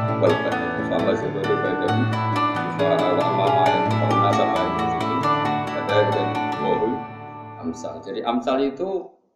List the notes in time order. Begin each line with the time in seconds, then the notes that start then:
Already playing: A2 E4
0.08 A3 C#4 E4
0.27 A3 C#4 D4
0.31 C#4 E4
0.52 E2 B3
0.78 A3 C#4 E4
0.99 A3 C#4 E4
1.22 D3
1.44 D4 E4 F#4
1.64 D4 E4 F#4
1.88 A2 F#4
2.11 D4 E4 F#4
2.32 D4 E4 F#4
2.55 E3 B3
2.78 C#4 D4 E4 G#4
2.99 D4 E4 G#4
3.20 B2 D4
3.44 C#4 D4 E4 G#4
3.66 D4 E4 G#4
3.86 A2
3.91 E4
4.08 A3 C#4 E4 G4
4.29 A3 C#4 E4 F#4
4.54 E2 E4
4.76 A3 C#4 E4 F#4
5.00 A3 C#4 E4
5.21 D3 D4
5.44 A3 D4 F#4
5.67 A3 D4 E4 F#4
5.89 A2 D4
6.12 A3 D4 F#4
6.35 A3 D4 F#4
6.52 D4
6.57 D3 A3